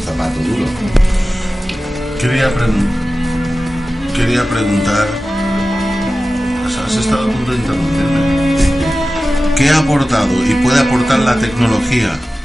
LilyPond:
\new Staff \with { instrumentName = "Cello" } { \time 3/4 \key b \minor \tempo 4 = 74 b4 fis4 d4 | <e b>4. cis'8 d'4 | <g e'>4 b4 a8 b8 | <e cis'>4. e'8 d'8 cis'8 |
b4. a8 b8 r8 | }